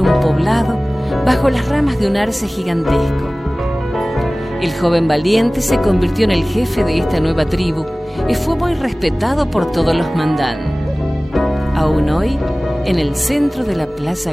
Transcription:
0.04 C#2 C#3 E3 B3 C#4 E4 F#4 B4 D#5
0.60 C#3 C#4 E4 F#4 B4 F#5
1.09 C#3 C#4 E4 F#4 B4 C#5
1.14 B1
1.31 C#3 C#4 E4 F#4 B4 E5
2.85 C#3 A3 B3 C#4 F4 A4 B4 E5
2.89 C#2
3.46 C#2
3.59 B1 F4 C#5
3.81 B4
3.91 C#3 C#4 F4 A4 B4 E5
4.13 B1 C#3 C#4 F4 A4 B4 D5
4.17 A3
4.23 E5
4.31 G3 E4
4.51 F3 C#4
5.33 C#3 C#4 F4 A4 B4 C#5
5.68 F#1 E3 F#3 G#3 C#4 F#4 G#4 B4 E5
6.25 F#3 C#4 G#4 B4 E5
6.74 E1 F#3 C#4 G#4 B4 D#5
6.96 F#3 C#4 G#4 A#4 F#5
7.06 B4
8.15 E1 E3 B3 D#4 F#4 G#4 C#5
8.25 D#5
9.10 F#1
9.24 E1
9.55 E3 B3 F#4 G#4 B4
9.78 E1 E3 B3 F#4 G#4 D#5
9.94 C#4 A#4
10.16 B3 G#4
10.29 A#3 F#4
10.51 G#3 E4
10.65 D2 F3 C4 G4 E5
10.97 D3 C4 F4 G4 E5
11.32 C#2 C#3 E3 B3 C#4 E4 F#4 B4 D#5
11.89 C#3 C#4 E4 F#4 B4 C#5
12.39 B1 C#3 C#4 E4 F#4 B4 D#5
12.61 C#3 C#4 E4 F#4 B4 D#5

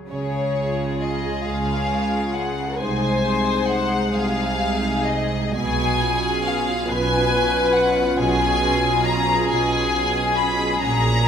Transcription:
0.09 C#2 C#3 G#4 C#5
0.56 G#3 F4
1.02 D#5
1.46 C#2 C#3 F5
1.91 G#3 F4
2.35 F#5
2.78 C2 C3 G#3 D#4 C5 G#5
3.23 G#3 D#4
3.68 F#5
4.12 C2 C3 G#4 F5
4.60 G#3 D#4
5.07 D#5
5.54 B1 B2 G#4 G#5
6.00 C#4 F4
6.45 F5
6.88 B1 B2 B4 G#5
7.32 C#4 F4
7.74 F#5
8.17 B1 B2 G#4 G#5
8.61 C#4 F4
9.04 A#5
9.48 B1 B2 G#5
9.92 C#4 F4
10.36 B5
10.80 A#1 A#2 C#4 F#4 A#5

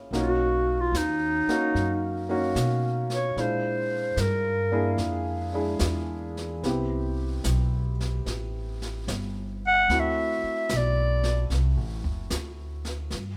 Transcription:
Already playing: A#3 C#4 E4 G#4
0.11 B1 A#3 C#4 D#4 F#4, brush sweep, snare
0.20 F#4
0.81 F4
0.92 D#2, snare, hi-hat pedal
0.98 D#4
1.47 A#3 C#4 D#4 F#4, muted upright bass stroke, snare
1.74 F#2, brush sweep, snare
2.29 A#3 C#4 D#4 F#4
2.55 B2, snare, hi-hat pedal
3.10 snare
3.14 C#5
3.36 A#2 G#3 D4 E4 F4, brush sweep, snare
3.41 C5
4.16 G2, snare, hi-hat pedal
4.21 A#4
4.72 A#3 D4 E4 G#4
4.97 F2, brush sweep, snare
5.53 G#3 D4 E4 G#4
5.79 E2, snare, hi-hat pedal
6.37 snare
6.63 C2 B3 C4 E4 G4, brush sweep, snare
7.44 B1, snare, hi-hat pedal
8.00 snare
8.26 A1, brush sweep, snare
8.82 snare
9.07 G1, snare, hi-hat pedal
9.67 F#5
9.88 D2 A3 C4 E4 F#4, brush sweep, snare
10.00 E5
10.43 muted upright bass stroke
10.69 B1, snare, hi-hat pedal
10.77 D5
11.23 snare
11.50 C2, brush sweep, snare
11.77 A1
12.04 F#1, kick
12.30 D2, snare, hi-hat pedal
12.85 snare
13.10 G2, brush sweep, snare

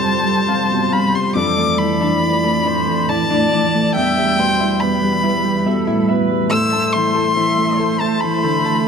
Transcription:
Already playing: F2 C3 G3 C4 F4 G4 A4 C5 F5 A5
0.03 C5
0.24 G3 A4
0.48 C3 F5
0.71 B2
0.92 C3 F5 B5
1.14 G3 C6
1.35 F2 E3 A3 D4 A4 D5 D6
1.57 A3 D5
1.79 E3 A4 B5
2.01 E3 D4
2.23 E3 D5
2.43 A3 A4
2.65 D4 C5 D5
2.88 A3
3.09 E3 D5 A5
3.30 E3 D4
3.52 E3 D5
3.75 A3
3.95 E2 G3 E4 E5 G5
4.17 G3 E5
4.38 B2 B4 C5
4.60 E4
4.80 B2 G4 B4 B5
5.03 G3 B4
5.23 E4 B4
5.44 G3 G4
5.66 B2 A4 E5
5.87 A2 E4
6.08 B2 B4 E5
6.31 G3
6.50 A2 A3 E4 A4 C5 E6
6.72 A3 A5
6.92 E3 E5 C6
7.15 E4 A4
7.36 E3 C5 E5
7.58 A3 E5
7.79 A4 C5
8.00 A3 C5 A5
8.20 E3 A5 B5
8.43 D3 A4
8.65 E3 A5

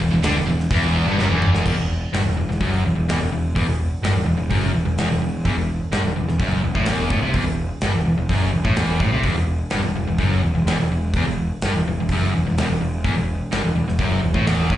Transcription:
0.00 E1 E2
0.11 E1 E2
0.23 D2 D3, snare, open hi-hat
0.35 E1 E2
0.48 E1 E2
0.60 snare
0.71 E1 E2, kick, open hi-hat
1.06 G1 G2
1.18 F#1 F#2, snare
1.29 E1 E2
1.42 mid tom
1.54 snare
1.66 E1 E2, kick, crash
1.78 E1 E2
2.13 G1 G2, snare, open hi-hat
2.24 E1 E2
2.37 E1 E2
2.49 E1 E2, snare
2.60 F#1 F#2, kick, open hi-hat
2.85 E1 E2
2.95 E1 E2
3.08 E1 E2, snare, open hi-hat
3.21 E1 E2
3.32 E1 E2
3.55 E1 E2, kick, open hi-hat
3.67 E1 E2
4.02 G1 G2, snare, open hi-hat
4.15 E1 E2
4.26 E1 E2
4.37 E1 E2
4.50 F#1 F#2, kick, open hi-hat
4.74 E1 E2
4.85 E1 E2
4.98 E1 E2, snare, open hi-hat
5.10 E1 E2
5.21 E1 E2
5.45 E1 E2, kick, open hi-hat
5.56 E1 E2
5.92 G1 G2, snare, open hi-hat
6.04 E1 E2
6.16 E1 E2
6.28 E1 E2, snare
6.40 F#1 F#2, kick, open hi-hat
6.63 E1 E2
6.75 A1 A2, kick
6.86 E1 E2, snare, open hi-hat
7.10 A1 A2, kick
7.21 C2 C3
7.33 E1 E2, kick, open hi-hat
7.46 E1 E2
7.81 G1 G2, snare, open hi-hat
7.94 E1 E2
8.05 E1 E2
8.18 E1 E2
8.29 F#1 F#2, kick, open hi-hat
8.53 E1 E2
8.65 A1 A2, kick
8.76 E1 E2, snare, open hi-hat
9.00 A1 A2, kick
9.12 C2 C3
9.23 E1 E2, kick, open hi-hat
9.38 E1 E2
9.70 G1 G2, snare, open hi-hat
9.83 E1 E2
9.96 E1 E2
10.07 E1 E2
10.18 F#1 F#2, kick, open hi-hat
10.43 E1 E2
10.55 E1 E2
10.65 E1 E2, snare, open hi-hat
10.78 E1 E2
10.89 E1 E2
11.14 E1 E2, kick, open hi-hat
11.26 E1 E2
11.62 G1 G2, snare, open hi-hat
11.74 E1 E2
11.87 E1 E2
11.99 E1 E2
12.09 F#1 F#2, kick, open hi-hat
12.34 E1 E2
12.46 E1 E2
12.57 E1 E2, snare, open hi-hat
12.69 E1 E2
12.81 E1 E2
13.04 E1 E2, kick, open hi-hat
13.17 E1 E2
13.52 G1 G2, snare, open hi-hat
13.64 E1 E2
13.76 E1 E2
13.88 E1 E2, snare
13.99 F#1 F#2, kick, open hi-hat
14.23 E1 E2
14.34 A1 A2, kick
14.46 E1 E2, snare, open hi-hat
14.70 A1 A2, kick

